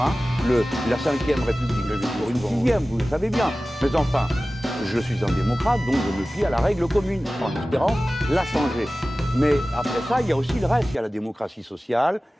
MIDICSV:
0, 0, Header, 1, 4, 480
1, 0, Start_track
1, 0, Key_signature, 1, "minor"
1, 0, Tempo, 652174
1, 49, Time_signature, 4, 2, 24, 8
1, 8061, End_track
2, 0, Start_track
2, 0, Title_t, "Lead electric guitar"
2, 0, Program_c, 0, 29
2, 55, Note_on_c, 0, 71, 63
2, 59, Note_on_c, 0, 74, 77
2, 275, Note_off_c, 0, 71, 0
2, 287, Note_off_c, 0, 74, 0
2, 293, Note_on_c, 0, 67, 64
2, 300, Note_on_c, 0, 76, 61
2, 515, Note_off_c, 0, 67, 0
2, 528, Note_off_c, 0, 76, 0
2, 532, Note_on_c, 0, 67, 66
2, 538, Note_on_c, 0, 76, 82
2, 754, Note_off_c, 0, 67, 0
2, 766, Note_off_c, 0, 76, 0
2, 777, Note_on_c, 0, 67, 57
2, 782, Note_on_c, 0, 76, 64
2, 997, Note_off_c, 0, 67, 0
2, 1006, Note_off_c, 0, 76, 0
2, 1015, Note_on_c, 0, 76, 102
2, 1478, Note_off_c, 0, 76, 0
2, 2456, Note_on_c, 0, 76, 84
2, 2574, Note_off_c, 0, 76, 0
2, 2574, Note_on_c, 0, 74, 73
2, 3037, Note_off_c, 0, 74, 0
2, 3057, Note_on_c, 0, 76, 77
2, 3169, Note_off_c, 0, 76, 0
2, 3179, Note_on_c, 0, 79, 87
2, 3872, Note_off_c, 0, 79, 0
2, 3898, Note_on_c, 0, 76, 71
2, 4126, Note_off_c, 0, 76, 0
2, 4141, Note_on_c, 0, 83, 81
2, 5544, Note_off_c, 0, 83, 0
2, 5814, Note_on_c, 0, 69, 78
2, 5940, Note_off_c, 0, 69, 0
2, 5940, Note_on_c, 0, 71, 84
2, 6067, Note_off_c, 0, 71, 0
2, 6067, Note_on_c, 0, 69, 74
2, 6290, Note_off_c, 0, 69, 0
2, 6297, Note_on_c, 0, 71, 76
2, 6411, Note_off_c, 0, 71, 0
2, 6411, Note_on_c, 0, 74, 78
2, 6525, Note_off_c, 0, 74, 0
2, 6533, Note_on_c, 0, 76, 89
2, 7461, Note_off_c, 0, 76, 0
2, 8061, End_track
3, 0, Start_track
3, 0, Title_t, "Double bass"
3, 0, Program_c, 1, 43
3, 45, Note_on_c, 1, 28, 93
3, 270, Note_off_c, 1, 28, 0
3, 285, Note_on_c, 1, 28, 42
3, 510, Note_off_c, 1, 28, 0
3, 533, Note_on_c, 1, 38, 82
3, 982, Note_off_c, 1, 38, 0
3, 1007, Note_on_c, 1, 35, 85
3, 1231, Note_off_c, 1, 35, 0
3, 1247, Note_on_c, 1, 34, 79
3, 1699, Note_off_c, 1, 34, 0
3, 1729, Note_on_c, 1, 28, 91
3, 1953, Note_off_c, 1, 28, 0
3, 1967, Note_on_c, 1, 28, 91
3, 2192, Note_off_c, 1, 28, 0
3, 2203, Note_on_c, 1, 28, 44
3, 2429, Note_off_c, 1, 28, 0
3, 2451, Note_on_c, 1, 38, 78
3, 2901, Note_off_c, 1, 38, 0
3, 2925, Note_on_c, 1, 35, 89
3, 3150, Note_off_c, 1, 35, 0
3, 3168, Note_on_c, 1, 34, 78
3, 3619, Note_off_c, 1, 34, 0
3, 3637, Note_on_c, 1, 28, 78
3, 3866, Note_off_c, 1, 28, 0
3, 3881, Note_on_c, 1, 28, 85
3, 4108, Note_off_c, 1, 28, 0
3, 4123, Note_on_c, 1, 28, 40
3, 4349, Note_off_c, 1, 28, 0
3, 4361, Note_on_c, 1, 38, 81
3, 4815, Note_off_c, 1, 38, 0
3, 4844, Note_on_c, 1, 34, 86
3, 5536, Note_off_c, 1, 34, 0
3, 5562, Note_on_c, 1, 40, 84
3, 5787, Note_off_c, 1, 40, 0
3, 5801, Note_on_c, 1, 28, 94
3, 6027, Note_off_c, 1, 28, 0
3, 6042, Note_on_c, 1, 28, 39
3, 6267, Note_off_c, 1, 28, 0
3, 6276, Note_on_c, 1, 38, 84
3, 6732, Note_off_c, 1, 38, 0
3, 6760, Note_on_c, 1, 35, 82
3, 6986, Note_off_c, 1, 35, 0
3, 7001, Note_on_c, 1, 34, 75
3, 7454, Note_off_c, 1, 34, 0
3, 7481, Note_on_c, 1, 28, 88
3, 7707, Note_off_c, 1, 28, 0
3, 7723, Note_on_c, 1, 28, 88
3, 7948, Note_off_c, 1, 28, 0
3, 7961, Note_on_c, 1, 28, 38
3, 8061, Note_off_c, 1, 28, 0
3, 8061, End_track
4, 0, Start_track
4, 0, Title_t, "Drums"
4, 45, Note_on_c, 9, 46, 66
4, 46, Note_on_c, 9, 36, 106
4, 119, Note_off_c, 9, 46, 0
4, 120, Note_off_c, 9, 36, 0
4, 284, Note_on_c, 9, 46, 54
4, 286, Note_on_c, 9, 36, 75
4, 357, Note_off_c, 9, 46, 0
4, 359, Note_off_c, 9, 36, 0
4, 524, Note_on_c, 9, 46, 66
4, 534, Note_on_c, 9, 38, 97
4, 598, Note_off_c, 9, 46, 0
4, 607, Note_off_c, 9, 38, 0
4, 768, Note_on_c, 9, 46, 51
4, 841, Note_off_c, 9, 46, 0
4, 887, Note_on_c, 9, 36, 72
4, 961, Note_off_c, 9, 36, 0
4, 1007, Note_on_c, 9, 46, 75
4, 1008, Note_on_c, 9, 36, 109
4, 1080, Note_off_c, 9, 46, 0
4, 1081, Note_off_c, 9, 36, 0
4, 1247, Note_on_c, 9, 36, 84
4, 1247, Note_on_c, 9, 46, 51
4, 1321, Note_off_c, 9, 36, 0
4, 1321, Note_off_c, 9, 46, 0
4, 1486, Note_on_c, 9, 46, 64
4, 1496, Note_on_c, 9, 38, 99
4, 1560, Note_off_c, 9, 46, 0
4, 1569, Note_off_c, 9, 38, 0
4, 1728, Note_on_c, 9, 46, 52
4, 1802, Note_off_c, 9, 46, 0
4, 1968, Note_on_c, 9, 36, 98
4, 1968, Note_on_c, 9, 46, 71
4, 2041, Note_off_c, 9, 36, 0
4, 2042, Note_off_c, 9, 46, 0
4, 2206, Note_on_c, 9, 36, 87
4, 2207, Note_on_c, 9, 46, 56
4, 2280, Note_off_c, 9, 36, 0
4, 2280, Note_off_c, 9, 46, 0
4, 2446, Note_on_c, 9, 46, 64
4, 2455, Note_on_c, 9, 38, 92
4, 2519, Note_off_c, 9, 46, 0
4, 2529, Note_off_c, 9, 38, 0
4, 2689, Note_on_c, 9, 46, 47
4, 2762, Note_off_c, 9, 46, 0
4, 2807, Note_on_c, 9, 36, 76
4, 2880, Note_off_c, 9, 36, 0
4, 2926, Note_on_c, 9, 36, 107
4, 2926, Note_on_c, 9, 46, 77
4, 3000, Note_off_c, 9, 36, 0
4, 3000, Note_off_c, 9, 46, 0
4, 3166, Note_on_c, 9, 36, 91
4, 3169, Note_on_c, 9, 46, 57
4, 3240, Note_off_c, 9, 36, 0
4, 3243, Note_off_c, 9, 46, 0
4, 3405, Note_on_c, 9, 46, 70
4, 3414, Note_on_c, 9, 38, 96
4, 3478, Note_off_c, 9, 46, 0
4, 3488, Note_off_c, 9, 38, 0
4, 3645, Note_on_c, 9, 46, 51
4, 3718, Note_off_c, 9, 46, 0
4, 3884, Note_on_c, 9, 36, 111
4, 3884, Note_on_c, 9, 46, 68
4, 3958, Note_off_c, 9, 36, 0
4, 3958, Note_off_c, 9, 46, 0
4, 4123, Note_on_c, 9, 36, 80
4, 4123, Note_on_c, 9, 46, 59
4, 4196, Note_off_c, 9, 46, 0
4, 4197, Note_off_c, 9, 36, 0
4, 4358, Note_on_c, 9, 46, 74
4, 4368, Note_on_c, 9, 38, 95
4, 4432, Note_off_c, 9, 46, 0
4, 4442, Note_off_c, 9, 38, 0
4, 4603, Note_on_c, 9, 46, 51
4, 4676, Note_off_c, 9, 46, 0
4, 4722, Note_on_c, 9, 36, 70
4, 4796, Note_off_c, 9, 36, 0
4, 4840, Note_on_c, 9, 46, 73
4, 4842, Note_on_c, 9, 36, 104
4, 4913, Note_off_c, 9, 46, 0
4, 4915, Note_off_c, 9, 36, 0
4, 5082, Note_on_c, 9, 36, 90
4, 5082, Note_on_c, 9, 46, 54
4, 5156, Note_off_c, 9, 36, 0
4, 5156, Note_off_c, 9, 46, 0
4, 5330, Note_on_c, 9, 38, 48
4, 5403, Note_off_c, 9, 38, 0
4, 5440, Note_on_c, 9, 48, 55
4, 5514, Note_off_c, 9, 48, 0
4, 5559, Note_on_c, 9, 45, 81
4, 5633, Note_off_c, 9, 45, 0
4, 5682, Note_on_c, 9, 43, 79
4, 5755, Note_off_c, 9, 43, 0
4, 5801, Note_on_c, 9, 46, 66
4, 5802, Note_on_c, 9, 36, 109
4, 5875, Note_off_c, 9, 46, 0
4, 5876, Note_off_c, 9, 36, 0
4, 6039, Note_on_c, 9, 46, 57
4, 6042, Note_on_c, 9, 36, 80
4, 6113, Note_off_c, 9, 46, 0
4, 6115, Note_off_c, 9, 36, 0
4, 6281, Note_on_c, 9, 46, 67
4, 6290, Note_on_c, 9, 38, 89
4, 6354, Note_off_c, 9, 46, 0
4, 6364, Note_off_c, 9, 38, 0
4, 6523, Note_on_c, 9, 46, 52
4, 6597, Note_off_c, 9, 46, 0
4, 6643, Note_on_c, 9, 36, 76
4, 6716, Note_off_c, 9, 36, 0
4, 6762, Note_on_c, 9, 46, 70
4, 6763, Note_on_c, 9, 36, 105
4, 6835, Note_off_c, 9, 46, 0
4, 6837, Note_off_c, 9, 36, 0
4, 7002, Note_on_c, 9, 46, 51
4, 7003, Note_on_c, 9, 36, 89
4, 7076, Note_off_c, 9, 36, 0
4, 7076, Note_off_c, 9, 46, 0
4, 7241, Note_on_c, 9, 46, 68
4, 7250, Note_on_c, 9, 38, 98
4, 7314, Note_off_c, 9, 46, 0
4, 7324, Note_off_c, 9, 38, 0
4, 7485, Note_on_c, 9, 46, 50
4, 7558, Note_off_c, 9, 46, 0
4, 7721, Note_on_c, 9, 46, 76
4, 7723, Note_on_c, 9, 36, 103
4, 7795, Note_off_c, 9, 46, 0
4, 7797, Note_off_c, 9, 36, 0
4, 7963, Note_on_c, 9, 46, 64
4, 7964, Note_on_c, 9, 36, 80
4, 8037, Note_off_c, 9, 36, 0
4, 8037, Note_off_c, 9, 46, 0
4, 8061, End_track
0, 0, End_of_file